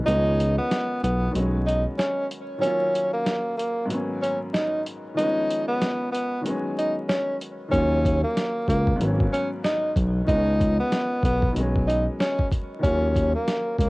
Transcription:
0.03 upright piano D#3 F3, tenor saxophone D#4
0.07 analog synth bass C#2, upright piano G#3 B3, closed hi-hat
0.12 upright piano C#4
0.40 closed hi-hat
0.58 tenor saxophone B3
0.71 snare, closed hi-hat
1.03 analog synth bass B1, tenor saxophone B3, closed hi-hat
1.31 upright piano D#3 F#3
1.35 analog synth bass B1, upright piano G#3 B3, closed hi-hat
1.39 upright piano C#4
1.66 tenor saxophone D#4, closed hi-hat
1.98 tenor saxophone C#4, snare, closed hi-hat
2.31 closed hi-hat
2.58 upright piano D#3 F#3, tenor saxophone C#4
2.62 upright piano A#3 C#4, closed hi-hat
2.66 upright piano F4
2.95 closed hi-hat
3.13 tenor saxophone A#3
3.26 snare, closed hi-hat
3.57 tenor saxophone A#3, closed hi-hat
3.85 upright piano G#2 D#3 F#3
3.90 upright piano A#3 B3 C#4, closed hi-hat
4.22 tenor saxophone C#4, closed hi-hat
4.53 tenor saxophone D#4, snare, closed hi-hat
4.86 closed hi-hat
5.14 upright piano D#3 F3, tenor saxophone D#4
5.18 upright piano G#3 B3, closed hi-hat
5.22 upright piano C#4
5.51 closed hi-hat
5.68 tenor saxophone B3
5.82 snare, closed hi-hat
6.12 tenor saxophone B3, closed hi-hat
6.41 upright piano D#3 F#3
6.45 upright piano G#3 B3, closed hi-hat
6.49 upright piano C#4
6.78 tenor saxophone D#4, closed hi-hat
7.09 tenor saxophone C#4, snare, closed hi-hat
7.41 closed hi-hat
7.68 upright piano D#3 F#3, tenor saxophone C#4
7.73 analog synth bass D#2, upright piano A#3 C#4, kick, closed hi-hat
7.77 upright piano F4
8.05 kick, closed hi-hat
8.24 tenor saxophone A#3
8.37 snare, closed hi-hat
8.68 analog synth bass C#2, tenor saxophone A#3, kick, closed hi-hat
8.87 kick
8.96 upright piano G#2 D#3 F#3
9.01 analog synth bass G#1, upright piano A#3 B3 C#4, closed hi-hat
9.20 kick
9.32 tenor saxophone C#4, closed hi-hat
9.65 tenor saxophone D#4, snare, closed hi-hat
9.96 analog synth bass B1, kick, closed hi-hat
10.24 upright piano D#3 F3, tenor saxophone D#4, kick
10.28 analog synth bass C#2, upright piano G#3 B3, closed hi-hat
10.33 upright piano C#4
10.61 kick, closed hi-hat
10.80 tenor saxophone B3
10.92 snare, closed hi-hat
11.23 analog synth bass B1, tenor saxophone B3, kick, closed hi-hat
11.42 kick
11.52 upright piano D#3 F#3
11.56 analog synth bass B1, upright piano G#3 B3, closed hi-hat
11.60 upright piano C#4
11.76 kick
11.87 tenor saxophone D#4, closed hi-hat
12.20 tenor saxophone C#4, snare, closed hi-hat
12.39 kick
12.51 kick, closed hi-hat
12.79 upright piano D#3 F#3
12.83 analog synth bass D#2, upright piano A#3 C#4, tenor saxophone C#4, kick, closed hi-hat
12.87 upright piano F4
13.16 kick, closed hi-hat
13.35 tenor saxophone A#3
13.48 snare, closed hi-hat
13.78 analog synth bass C#2, tenor saxophone A#3, kick, closed hi-hat

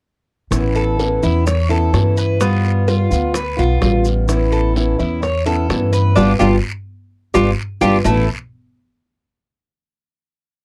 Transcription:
0.51 upright bass A1, steel-string acoustic guitar E3 B3 C#4 E4, high bongo, long guiro, maracas
0.76 cuban tres A4, maracas
0.99 steel-string acoustic guitar E3 B3 C#4 E4, high bongo, short guiro, maracas
1.22 upright bass E2, steel-string acoustic guitar B3 C#4 E4, cuban tres E4, short guiro, maracas
1.46 cuban tres C#5, muted steel-string acoustic guitar stroke, high bongo, long guiro, maracas
1.69 steel-string acoustic guitar B3 C#4 E4, cuban tres A4, maracas
1.93 upright bass G2, steel-string acoustic guitar E3 B3 C#4 E4, high bongo, low bongo, short guiro, maracas
2.17 cuban tres B4, short guiro, maracas
2.40 steel-string acoustic guitar G3 B3 F4, cuban tres B3, high bongo, long guiro, maracas
2.64 high bongo, maracas
2.87 steel-string acoustic guitar G3 B3 F4, cuban tres F4, high bongo, short guiro, maracas
3.10 upright bass D2, steel-string acoustic guitar B3 F4, short guiro, maracas
3.34 cuban tres B4, muted steel-string acoustic guitar stroke, high bongo, long guiro, maracas
3.57 upright bass B1, steel-string acoustic guitar B3 F4, cuban tres F4, high bongo, maracas
3.81 upright bass A1, steel-string acoustic guitar G3 B3 F4, high bongo, low bongo, short guiro, maracas
4.05 high bongo, short guiro, maracas
4.28 steel-string acoustic guitar E3 B3 C#4 E4, high bongo, long guiro, maracas
4.52 cuban tres A4, maracas
4.75 steel-string acoustic guitar E3 B3 C#4 E4, high bongo, short guiro, maracas
4.99 upright bass E2, steel-string acoustic guitar B3 C#4 E4, cuban tres E4, short guiro, maracas
5.22 cuban tres C#5, muted steel-string acoustic guitar stroke, high bongo, long guiro, maracas
5.46 steel-string acoustic guitar B3 C#4 E4, cuban tres A4, maracas
5.69 upright bass G2, steel-string acoustic guitar E3 B3 C#4 E4, high bongo, low bongo, short guiro, maracas
5.93 cuban tres B4, short guiro, maracas
6.16 upright bass G1, steel-string acoustic guitar G3 B3 D4, cuban tres D4 F4 G4, low bongo, long guiro, maracas
6.39 upright bass G1, steel-string acoustic guitar G3 B3 D4, cuban tres D4 F4 G4, low bongo, long guiro, maracas
7.34 upright bass G1, steel-string acoustic guitar G3 B3 D4, cuban tres D4 F4 G4, low bongo, long guiro, maracas
7.81 upright bass G1, steel-string acoustic guitar G3 B3 D4, cuban tres D4 F4 G4, low bongo, long guiro, maracas
8.04 upright bass A1, steel-string acoustic guitar A2 E3 B3 C#4 E4, cuban tres A3 E4 A4, low bongo, long guiro, maracas

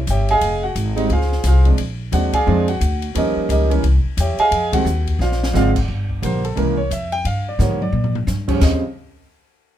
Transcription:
0.07 upright bass G1, grand piano G4 C#5 E5 G5, kick, hi-hat pedal, ride
0.29 grand piano G#4 D#5 F5 G#5, ride
0.41 upright bass F1, kick, ride
0.63 grand piano F#4 F#5
0.75 upright bass G#1, kick, hi-hat pedal, ride
0.96 grand piano G3 G#3 C4 D#4, ride
1.09 upright bass C#2, grand piano F4 G#4 C5 F5, kick, ride
1.21 snare
1.32 snare
1.44 upright bass C2, grand piano G#4 F5, snare, hi-hat pedal, ride
1.48 grand piano F4 C5
1.65 grand piano F3 G#3 C4 D4, kick, ride
1.78 upright bass A#1, ride
2.12 upright bass D#2, grand piano F3 G#3 C4 D4 F#4 F#5, hi-hat pedal, ride
2.33 grand piano G#4 D5 F5 G#5, kick, ride
2.47 upright bass F2, grand piano F3 G#3 C4 D4
2.68 grand piano F#4 F#5, ride
2.81 upright bass D2, kick, hi-hat pedal, ride
3.02 ride
3.15 upright bass D#2, grand piano F3 G3 A#3 C#4 D#4 G4 A#4 D#5, kick, ride
3.36 muted upright bass stroke
3.49 upright bass C#2, grand piano D#4 G4 A#4 D#5, kick, hi-hat pedal, ride
3.70 grand piano E3 G3 A#3 C#4, ride
3.83 upright bass C2, kick, ride
4.04 muted upright bass stroke
4.17 upright bass E2, grand piano G4 C#5 E5 G5, kick, hi-hat pedal, ride
4.38 grand piano G#4 D#5 F5 G#5, muted upright bass stroke, ride
4.51 upright bass F2, kick, ride
4.72 grand piano D#3 G3 G#3 C4 F#4 F#5, kick, ride
4.85 upright bass D#2, hi-hat pedal
5.07 kick, ride
5.19 upright bass A#1, grand piano F4 C5 D5 F5, snare
5.32 snare
5.43 snare
5.53 upright bass G#1, grand piano D3 F3 G#3 C4 F4 C5 D5 F5, snare, hi-hat pedal
5.75 kick, crash
5.88 upright bass G1, kick
6.10 kick
6.22 upright bass A#1, grand piano D3 F3 G3 A#3 C5, kick, hi-hat pedal, ride
6.45 grand piano A4, ride
6.56 upright bass C2, grand piano C#3 E3 G#3 A#3 A#4, kick, ride
6.77 grand piano C#5
6.91 upright bass F2, grand piano E5, kick, hi-hat pedal, ride
7.12 grand piano G5, ride
7.25 upright bass G2, grand piano F5, kick, ride
7.49 grand piano D5
7.59 upright bass G#2, grand piano D3 F3 G3 A#3 C#5, snare, hi-hat pedal
7.71 mid tom
7.82 grand piano D5, high tom
7.92 upright bass A#2, floor tom
8.04 floor tom
8.15 floor tom
8.27 upright bass G2, snare, hi-hat pedal
8.48 grand piano D#2 C#3 F3 G3 C#4, kick, crash
8.61 upright bass D#2, grand piano C#3 F3 G3 C4 D#5, kick, snare, crash

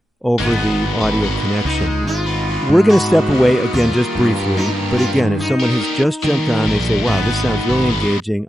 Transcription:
0.39 picked electric bass G#1, overdriven electric guitar G#3 B3 D#4 B4, sitar B3
0.59 overdriven electric guitar B3 D#4 B4
1.01 picked electric bass G#1, overdriven electric guitar B3 D#4 B4
1.19 overdriven electric guitar G#3 D#4, sitar A#3
1.24 overdriven electric guitar B3 B4
1.64 picked electric bass C#2, overdriven electric guitar G#3 B3 D#4 B4, sitar D#4
1.86 muted overdriven electric guitar stroke
2.06 picked electric bass G#1, sitar F4
2.27 overdriven electric guitar B3 D#4 B4
2.48 overdriven electric guitar G#3 B3 D#4 B4
2.69 picked electric bass G#2, muted overdriven electric guitar stroke
2.90 overdriven electric guitar G#3 B3 D#4 B4, sitar F#4
3.31 picked electric bass D2, overdriven electric guitar G#3 B3 D#4 B4
3.73 picked electric bass D#2, overdriven electric guitar D#3 G3 A#3 G4 A#4, sitar F4
3.94 overdriven electric guitar G3 G4 A#4
4.15 picked electric bass G2
4.36 overdriven electric guitar G3 G4 A#4
4.56 overdriven electric guitar D#3 G3 A#3 G4 A#4, sitar D#4
4.97 overdriven electric guitar G3 A#3 G4 A#4, sitar F4
5.19 muted overdriven electric guitar stroke
5.40 sitar D#4
5.60 overdriven electric guitar G3 G4 A#4
5.80 overdriven electric guitar G3 A#3 G4 A#4
6.03 muted overdriven electric guitar stroke
6.23 overdriven electric guitar D#3 G3 A#3 G4 A#4, picked electric bass D#3
6.65 picked electric bass A#1, overdriven electric guitar G3 A#3 G4 A#4
7.05 picked electric bass G#1, overdriven electric guitar G#3 B3 D#4 B4, sitar B3
7.26 overdriven electric guitar B3 D#4 B4
7.69 picked electric bass G#1, overdriven electric guitar B3 D#4 B4
7.89 overdriven electric guitar G#3 B3 D#4
7.93 overdriven electric guitar B4

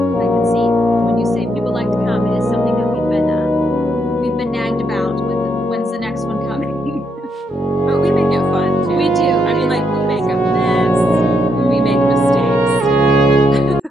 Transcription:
Already playing: tuba F#2, euphonium C#4, french horn section A#4, cornet C#5
0.14 tuba A#1, trombone F#3, euphonium A#3
0.58 trombone F3
1.01 trombone F#3
1.45 tuba B1, euphonium G#3, trombone G#3, french horn section B4, cornet D#5
1.93 euphonium F#3
2.43 euphonium A#3
2.94 tuba D#2, trombone F#3, euphonium D#4, cornet B4
3.70 euphonium C#4
3.94 euphonium B3
4.45 tuba C#2, trombone F#3, euphonium A#3, french horn section A#4, cornet C#5
5.98 tuba C#2, trombone F3, french horn section C#4 G#4, cornet C#5
7.01 french horn section A#4
7.49 tuba F#1, trombone F#3, euphonium A#3, french horn section G#4, cornet C#5
8.40 french horn section F#4
8.83 tuba G#1, trombone F3, euphonium G#3, french horn section F4, cornet B4
9.52 trombone D#3
9.75 french horn section G#4
10.19 tuba A#1, trombone C#3, euphonium F#3, french horn section F#4, cornet C#5
11.08 french horn section D#4
11.50 tuba B1, trombone C#3, euphonium F#3, french horn section C#4, cornet C#5
12.36 french horn section A#4
12.80 tuba C#2, trombone C#3, euphonium F3, french horn section G#4, cornet C#5
13.68 french horn section F4

